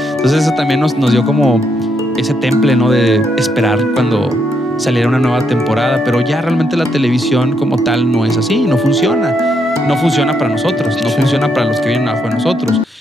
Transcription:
Already playing: D3 A3 D4 F#4 D5
0.19 F#4
0.34 D4 F#5
0.70 F#4
0.90 C#4
1.07 C#3 A3 C#4 E4
1.43 E4
1.63 C#4
1.99 A4
2.15 C#4
2.51 A3 E4
2.70 C#4
2.89 C#5
3.07 E4
3.24 C#4 B4
3.60 E4 B4
3.79 B3
3.96 D3 A3 D4 F#4 A4
4.26 G#4
4.31 E4 F#4
4.52 D4
4.87 F#4
5.04 D4 G#4
5.24 F#4
5.41 D3 D4 A4
5.60 F#4
5.79 D5
5.97 D4
6.13 F#4
6.50 B3
6.85 B2 E3 G#3 D4 E4
7.22 E4
7.42 D4
7.78 E4
7.94 D4
8.14 F#4
8.30 E3 E4
8.50 G#4
8.67 D5
8.86 E4
8.97 F#5
9.03 G#4 F#5
9.10 E5
9.39 B3
9.76 D3 A3 D4 F#4 F#5
10.12 E4 E5
10.33 D4
10.50 D5 E5
10.69 F#4
10.85 D4
11.05 F#4
11.22 D3 D4 D5
11.41 F#4
11.78 D4
11.95 F#4 E5
12.31 B3
12.68 C#3 A3 C#4 E4

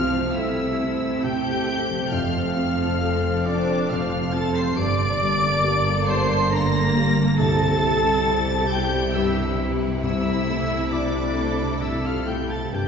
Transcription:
Already playing: C2 C3 E3 F3 A3 C4 A4 C5 F5 F6
0.33 E4 A4 C5 E5 E6
0.78 C4 C5
1.22 C3 G4 G5 G6
1.68 C4
1.90 F3
2.11 F1 F2 F3 C4 F5 F6
2.36 C3
2.56 C4
3.01 A4 C5
3.45 C4 D4 C5 D5 D6
3.89 C3 F3 C4 F5 F6
4.12 C3
4.33 C4 A4 A5 A6
4.55 C3 C5 C6 C7
4.75 G1 G2 A#3 A4 D5 D6 D7
4.80 A#3 D4
5.01 D3
5.21 G3
5.44 G4
5.64 A#3 G4
6.07 G3 C5 C6 C7
6.31 G4
6.51 D3 G3 A#3 A#5 A#6
6.74 D3
6.96 G3
7.18 D3
7.38 C2 C3 E4 G4 A4 A5 A6
7.42 G3 E4
7.62 C4
7.82 G3
8.05 E4
8.27 E4
8.49 G4
8.70 G3 G4 C5 G5 G6
8.94 E4
9.14 G2 G3 E4 E5 E6
9.37 C4
9.59 G3
9.82 C4
10.03 C2 C3 A3 E4 A4 E5 E6
10.26 C4
10.48 A3
10.70 E4
10.91 D4 E4 C5 D5 D6
11.36 A3
11.60 E4
11.80 C3 A3 E4 E5 E6
12.03 C4 F4 F5 F6
12.25 A3 G4 G5 G6
12.50 C4 A4 A5 A6
12.72 G1 G2 A#3 D4 G4 A#4 G5 G6

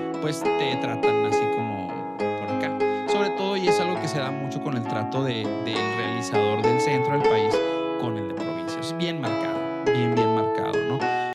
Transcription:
Already playing: E2 E3 C#4 F#4
0.14 E4
0.41 E2 G#4
0.71 C#4
1.03 G#4
1.32 G#4
1.58 E2
1.89 F#2
2.19 G#2 G#4
2.48 C4
2.80 G#4
3.06 E2 G#4
3.36 F#2
3.67 G#2 G#4
3.95 A2 F#4
4.26 C#4
4.85 B2
5.15 A2
5.44 G#2 E4
5.73 F#2 F#4
6.03 C#4
6.34 G#4
6.61 G#2 A4
6.92 A2
7.20 B2
7.24 A4
7.50 C#3 E3 E4 G#4 B4
8.37 E4, muted steel-string acoustic guitar stroke
8.67 E3
9.24 C#3 E4
9.55 B3
9.86 G#4
10.12 muted steel-string acoustic guitar stroke
10.17 A4
10.73 G#4
11.00 B2 F#4

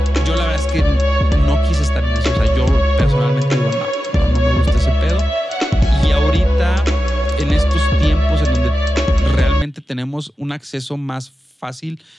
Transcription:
Already playing: C#2 B4
0.06 closed hi-hat
0.16 C#5, snare, clap
0.27 B1
0.37 closed hi-hat
0.53 C#2
0.58 closed hi-hat
0.69 closed hi-hat
0.79 C#2 D5, kick
1.00 C#5, closed hi-hat
1.21 C#2
1.31 C#2 D5, kick, closed hi-hat
1.41 E5
1.74 D5, closed hi-hat
1.84 C#5, closed hi-hat
2.04 D5
2.16 closed hi-hat
2.26 C#5, snare, clap
2.37 C#2, kick
2.47 closed hi-hat
2.68 C#2 C#5, kick, closed hi-hat
3.00 C#3, kick, closed hi-hat
3.10 B4
3.42 closed hi-hat
3.51 C#5, snare, clap
3.72 closed hi-hat
3.93 closed hi-hat
4.05 closed hi-hat
4.14 C#2 D5, kick
4.35 C#5, closed hi-hat
4.56 C#2
4.68 C#2 D5, kick, closed hi-hat
4.77 E5, closed hi-hat
5.09 D5, closed hi-hat
5.19 E5, closed hi-hat
5.51 F#5, closed hi-hat
5.61 snare, clap
5.72 B1, kick
5.82 B1 G#5, kick, open hi-hat
6.03 C#2 C#5, kick, closed hi-hat
6.35 C#2, kick, closed hi-hat
6.45 B4
6.77 closed hi-hat
6.87 C#5, snare, clap
6.98 B1
7.08 closed hi-hat
7.24 C#2
7.29 closed hi-hat
7.40 closed hi-hat
7.50 C#2 D5, kick
7.71 C#5, closed hi-hat
7.92 C#2
8.03 C#2 D5, kick, closed hi-hat
8.12 E5
8.45 D5, closed hi-hat
8.55 C#5, closed hi-hat
8.76 D5
8.87 closed hi-hat
8.97 C#5, snare, clap
9.08 C#2, kick
9.18 closed hi-hat
9.39 C#2 C#5, kick, closed hi-hat

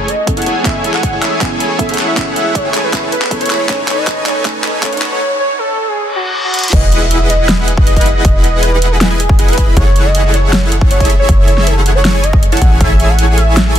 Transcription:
Already playing: F#1 A3 C#4 E4 G#4 C#5
0.08 D#5, closed hi-hat
0.26 B3 C#4 E4 A4, kick, closed hi-hat
0.37 E4 G#4 A4 C#5 F#5 A5, closed hi-hat
0.42 closed hi-hat
0.46 A1 E4 G#4 A4 C#5 G#5, closed hi-hat
0.63 B3 C#4 E4 G#4 A4 C#5 E5 G#5, kick, clap, closed hi-hat
0.67 G#5
0.84 closed hi-hat
0.94 F#5, clap
1.03 kick, closed hi-hat
1.13 E4 G#4 A4 C#5 G#5
1.22 E5, clap, closed hi-hat
1.40 B3 C#4 E4 G#5, kick, clap, closed hi-hat
1.60 closed hi-hat
1.78 B3 C#4 E4 A4 E5, kick, closed hi-hat
1.89 E4 G#4 A4 C#5 F#5, closed hi-hat
1.94 closed hi-hat
1.98 A1, clap, closed hi-hat
2.08 E5
2.15 B3 C#4 E4, kick, clap, closed hi-hat
2.20 G#5
2.36 E5, closed hi-hat
2.55 C#5, kick, closed hi-hat
2.65 E4 G#4 A4 C#5 G#5
2.74 clap, closed hi-hat
2.84 B4
2.92 B3 C#4 E4 G#4, kick, clap, closed hi-hat
3.03 E4 G#4 A4 C#5 A5
3.12 B4, closed hi-hat
3.22 clap
3.30 B3 C#4 E4 G#4 A4 C#5 G#5, kick, closed hi-hat
3.41 C#5, closed hi-hat
3.46 closed hi-hat
3.50 E4 G#4 A4 C#5 B5, clap, closed hi-hat
3.67 B1 A3 C#4 D#4 A4 C#5, kick, clap, closed hi-hat
3.71 G#5
3.88 clap, closed hi-hat
3.98 D#5
4.07 kick, clap, closed hi-hat
4.17 D#4 A4 B4 C#5 G#5
4.26 C#5, clap, closed hi-hat
4.44 A3 C#4 D#4 G#5, kick, clap, closed hi-hat
4.64 clap, closed hi-hat
4.82 A3 C#4 D#4 A4 C#5, kick, clap, closed hi-hat
4.93 D#4 A4 B4 C#5 F#5, closed hi-hat
4.97 closed hi-hat
5.02 clap, closed hi-hat
5.12 C#5
5.40 C#5
5.59 A4
5.87 G#4
5.97 reverse cymbal
6.16 F#4
6.45 F#4
6.54 closed hi-hat
6.59 closed hi-hat
6.64 closed hi-hat
6.68 closed hi-hat
6.73 E1 E4 G#4 B4 D#5 F#5, kick, closed hi-hat, crash, impact
6.92 closed hi-hat
7.01 E5
7.11 closed hi-hat
7.21 E4 G#4 B4 D#5 F#5
7.29 D#5, closed hi-hat
7.49 snare, closed hi-hat
7.68 closed hi-hat
7.77 kick
7.87 D#5, closed hi-hat
7.96 E4 G#4 B4 D#5 F#5, kick, closed hi-hat
8.01 closed hi-hat
8.06 closed hi-hat
8.15 D#5
8.25 E1, kick, closed hi-hat
8.44 D#5, closed hi-hat
8.63 B4, closed hi-hat
8.72 E4 G#4 B4 D#5 F#5
8.82 closed hi-hat
8.91 G#4
9.01 snare, closed hi-hat
9.10 E4 G#4 B4 D#5 G#5
9.20 G#4, closed hi-hat
9.29 kick
9.39 E4 G#4 B4 D#5 F#5, closed hi-hat
9.48 B4, closed hi-hat
9.53 closed hi-hat
9.58 E4 G#4 B4 B5, kick, closed hi-hat
9.77 F#1 E4 G#4 A4 C#5 F#5, kick, closed hi-hat
9.96 closed hi-hat
10.05 D#5
10.15 closed hi-hat
10.24 E4 G#4 A4 C#5 F#5
10.34 C#5, closed hi-hat
10.53 snare, closed hi-hat
10.72 closed hi-hat
10.81 kick
10.91 C#5, closed hi-hat
11.00 E4 G#4 A4 C#5 E5, kick, closed hi-hat
11.05 closed hi-hat
11.10 closed hi-hat
11.19 C#5
11.29 F#1, kick, closed hi-hat
11.48 C#5, closed hi-hat
11.57 snare
11.67 A4, closed hi-hat
11.76 E4 G#4 A4 C#5 F#5
11.86 closed hi-hat
11.95 C#5
12.05 snare, closed hi-hat
12.14 E4 G#4 A4 C#5 G#5
12.23 D#5, closed hi-hat
12.33 kick
12.43 closed hi-hat
12.52 E4 G#4 A4 C#5 F#5 A5, closed hi-hat
12.57 closed hi-hat
12.62 A1 E4 G#4 A4, kick, closed hi-hat
12.80 E4 G#4 A4 C#5 E5 G#5, kick, closed hi-hat
13.00 closed hi-hat
13.09 F#5
13.19 closed hi-hat
13.28 E4 G#4 A4 C#5 G#5
13.37 E5, closed hi-hat
13.57 snare, closed hi-hat

